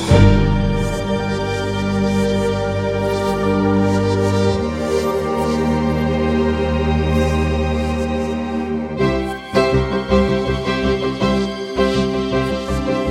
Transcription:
Already playing: B4
0.09 G1 G2 G3 G4 A#4 D5 G5 D6 G6, impact
1.20 G5
3.43 D4 D5
4.55 D#2 G3 G4 C5 G5 A#5 C6
6.03 D#6
6.42 A#4
8.97 C2 G3 C4 E4 G4 C5 E5 C6 C#6
9.54 C2 G4 C5 E5
9.72 C2 G4 A#4 C5 E5
9.91 C2 G4 C5 E5
10.10 C2 G4 C5 E5
10.28 C2 G4 C5 E5
10.45 C2 G4 C5 E5 G6
10.64 C2 G4 C5 E5
10.83 C2 G4 C5 E5
11.01 C2 G4 C5 E5
11.19 C2 G3 E4 G4 C5 E5
11.76 C2 G4 C5 E5
11.94 C2 G4 C5 E5
12.13 C2 G4 C5 E5
12.31 C2 G4 C5 E5
12.50 C2 G4 C5 E5
12.68 C2 D4 G4 C5 D5 E5
12.86 C2 G4 C5 E5
13.03 C2 G4 C5

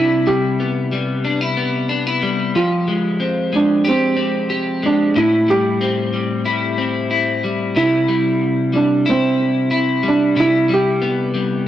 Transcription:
Already playing: C3 G3 E4
0.27 G3 G4
0.60 B3
0.92 G3
1.25 D4
1.41 E4
1.57 B3
1.89 D4
2.07 E4
2.23 G3
2.55 F3 F4 G4
2.88 G#3
3.20 C4
3.53 G#3 D4
3.85 C4 G4
4.17 C4
4.50 G4
4.83 G#3 D4
5.16 A2 E4
5.48 G3 G4
5.81 C4
6.14 G3
6.45 E4
6.78 C4
7.11 E4
7.44 G3
7.76 C3 E4
8.08 G3
8.73 G3 D4
9.06 C4 E4
9.71 E4
10.03 G3
10.08 D4
10.36 C3 E4
10.69 G3
10.74 G4
11.02 B3
11.34 G3

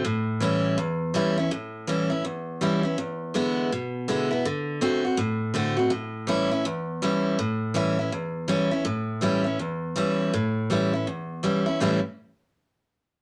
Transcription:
0.05 A2
0.40 E3 G3 C#4 E4
0.78 E2
1.14 E3 G3 C#4 E4
1.38 C#4 E4
1.51 A2
1.87 E3 G3 C#4 E4
2.10 C#4 E4
2.25 E2
2.61 E3 G3 C#4 E4
2.83 C#4 E4
2.98 E2
3.34 D3 G#3 B3 E4
3.72 B2
4.08 D3 G#3 B3 E4
4.31 B3 E4
4.45 D3
4.81 D3 A3 C4 F#4
5.05 C4 F#4
5.17 A2
5.54 D3 A3 C4 F#4
5.77 C4 F#4
5.90 A2
6.27 E3 G3 C#4 E4
6.51 C#4 E4
6.65 E2
7.02 E3 G3 C#4 E4
7.39 A2
7.74 E3 G3 C#4 E4
7.99 C#4 E4
8.12 E2
8.48 E3 G3 C#4 E4
8.71 C#4 E4
8.85 A2
9.21 E3 G3 C#4 E4
9.44 C#4 E4
9.59 E2
9.96 E3 G3 C#4 E4
10.33 A2
10.70 E3 G3 C#4 E4
10.93 C#4 E4
11.07 E2
11.43 E3 G3 C#4 E4
11.66 C#4 E4
11.80 A2 E3 G3 C#4 E4

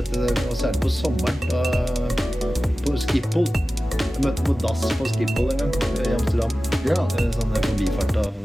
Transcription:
Already playing: F#1 A3 B3 C#4 D4 F#4 C#5 G#5
0.06 closed hi-hat, cabasa
0.14 open hi-hat
0.28 F#1 C#5, cross-stick, closed hi-hat, cabasa
0.36 B3 D4 A4 C#5, kick, snare, cabasa
0.51 open hi-hat, cabasa
0.59 B3 D4 A4 C#5, open hi-hat
0.74 C#2, closed hi-hat, cabasa
0.82 kick, cabasa
0.96 closed hi-hat, cabasa
1.05 open hi-hat
1.19 closed hi-hat, cabasa
1.27 kick, snare, cabasa
1.42 E2, cross-stick, closed hi-hat, cabasa, claves
1.50 B3 E4, open hi-hat
1.65 closed hi-hat, cabasa, claves
1.70 E1 B4 D5, kick, cabasa, claves
1.75 F#5
1.87 closed hi-hat, cabasa
1.96 C#5, open hi-hat
2.10 E1, cross-stick, closed hi-hat, cabasa
2.18 A3 E4 F#4 D5, kick, snare, cabasa
2.33 B4, closed hi-hat, cabasa
2.41 A3 E4 F#4 D5, cross-stick, open hi-hat
2.55 B1, closed hi-hat, cabasa
2.64 kick, cabasa
2.78 closed hi-hat, cabasa
2.86 open hi-hat
3.01 closed hi-hat, cabasa
3.09 kick, snare, cabasa
3.23 A2, cross-stick, closed hi-hat, cabasa
3.32 A3 B3 C#4 E4, open hi-hat
3.46 closed hi-hat, cabasa
3.51 A1 E5, kick, cabasa, claves
3.69 closed hi-hat, cabasa
3.77 open hi-hat
3.91 A1 A4, cross-stick, closed hi-hat, cabasa
4.00 A3 E4 F#4 C#5 B5, kick, snare, cabasa
4.14 open hi-hat, cabasa
4.23 A3 E4 F#4 C#5, open hi-hat
4.37 E2, closed hi-hat, cabasa
4.45 kick, cabasa
4.60 closed hi-hat, cabasa
4.68 open hi-hat
4.82 A3 E4 F#4 C#5, closed hi-hat, cabasa
4.91 kick, snare, cabasa
5.05 A2, cross-stick, closed hi-hat, cabasa, claves
5.14 open hi-hat
5.28 closed hi-hat, cabasa, claves
5.36 F#1 A3 C#4 F#4 G#4 C#5, kick, cabasa, claves
5.51 closed hi-hat, cabasa
5.59 B4 C#5, open hi-hat
5.73 F#1, cross-stick, closed hi-hat, cabasa
5.82 A3 E4 F#4 C#5, kick, snare, cabasa
5.96 A4, closed hi-hat, cabasa
6.05 A3 E4 F#4 C#5 G#5, cross-stick, open hi-hat
6.19 C#2, closed hi-hat, cabasa
6.27 kick, cabasa
6.42 closed hi-hat, cabasa
6.50 open hi-hat
6.64 closed hi-hat, cabasa
6.73 kick, snare, cabasa
6.87 F#2, cross-stick, closed hi-hat, cabasa
6.96 open hi-hat
7.10 closed hi-hat, cabasa
7.18 F#1 B3 D4 F#4, kick, cabasa, claves
7.33 closed hi-hat, cabasa
7.41 open hi-hat
7.55 F#1 C#5, cross-stick, closed hi-hat, cabasa
7.64 B3 D4 A4 C#5, kick, snare, cabasa
7.78 open hi-hat, cabasa
7.86 B3 D4 A4 C#5, open hi-hat
8.01 C#2, closed hi-hat, cabasa
8.09 kick, cabasa

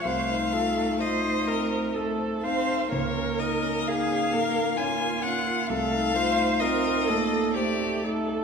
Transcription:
0.04 C2 A3 C5 F5
0.30 D#4
0.53 F4 A4
0.78 D#4
1.01 F4 C5 D#5
1.25 D#4
1.48 C4 A#4
1.72 C5
1.95 A3 A4
2.19 C5
2.43 C4 D#4 C5 F5
2.67 C5
2.91 C#2 A#3 A#4 C#5
3.16 C#4
3.39 D#4 D#5
3.64 C#4
3.87 D#4 G#4 F5
4.11 C#4
4.33 A#3 A#4
4.56 A#4
4.77 C#4 F4 G#5
5.01 A#4
5.22 C#4 F#5
5.46 A#4
5.68 C2 A3 A4 F5
5.93 D#4
6.14 A3 F4 C5
6.39 D#4
6.60 C4 F4 A#4 D#5
7.07 A3 A#3 A4
7.33 A4
7.54 A3 G4 C5 D5
7.80 A4
8.03 D#4 A4
8.28 A4

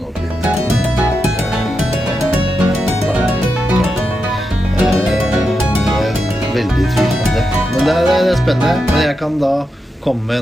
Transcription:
0.15 E2 E4
0.30 E4
0.43 E3 G#3 B3 E4 F#4 C#5 E5 G#5
0.54 E4 F#4 D5 D#5
0.59 B3
0.70 B1 B2 B3 E5
0.84 E4 E5
0.96 E3 G#3 B3 F#4 E5 G#5
1.11 B3 E4 F#4
1.24 A1 A2 A3 G#5
1.39 C#4 F#5
1.52 E3 A3 C#4 E4 A4 C#5 A5
1.65 C#4 E4
1.79 E1 E2 A3 E5
1.93 C#4 C#5
2.06 E3 A3 C#4 E4 C#5 A5
2.20 A3 C#4 E4 D#5
2.33 F#1 F#2 F#4 C#5
2.47 F#4
2.58 F#3 A#3 C#4 F#4 C#5 F#5
2.74 F#4 E5
2.86 G#1 C#3 A#3 F#5
3.01 F#4 D#5
3.14 A#1 F#3 A#3 C#4 F#4 C#5 F#5
3.28 C#4 C#5
3.42 B1 B2 F#4 B4
3.56 A4
3.69 F#3 B3 D#4 F#4 D#5 B5
3.83 D#4 F#4 A4 C#5
3.96 F#1 A2 B3 D#5
4.11 F#4
4.23 G#2 B3 F#4 D#5 B5
4.38 D#4
4.50 F#1 F#2 A#3
4.65 C#4
4.78 F#3 A#3 C#4 F#4 C#5 F#5
4.92 C#4 F#4 D#5
5.05 C#2 C#3 C#4 E5
5.20 F#4 E5
5.32 F#3 A#3 C#4 F#4 C#5 F#5
5.46 A#3 C#4 F#4
5.59 C#2 C#3 C#4 G#5
5.75 F#5
5.86 E3 G#3 D#4 E4 G#4 D#5 C#6
6.01 D#4 E4
6.13 G#1 D#3 C#4 E5
6.29 E4 C#5
6.42 C#3 E4 G#4 D#5 C#6
6.56 C#4
6.69 B1 B2 B3
6.84 D#4
6.96 F#3 B3 D#4 F#4 A4 D#5 B5
7.11 D#4 F#4 E5
7.23 F#1 G#2 B3 F#5
7.38 D#4
7.51 F#2 B3 F#4 D#5 B5
7.66 B3
7.73 D#5
7.78 E2 B3 E5
7.93 E4
8.05 E3 G#3 B3 E4 B4 G#5
8.20 B3 E4
8.33 B1 B2 B3
8.47 E4
8.60 E3 G#3 B3 E4 B4 G#5
8.74 B3 E4
8.87 E2 B2 E3 G#3 B3 E4 B4 E5 G#5
8.92 E4 G#4

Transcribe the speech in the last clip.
nok litt. Mm. Eh, han eh, Bernhard. Ja. Eh, jeg er veldig i tvil om det. Men det er, det er spennende. Men jeg kan da komme med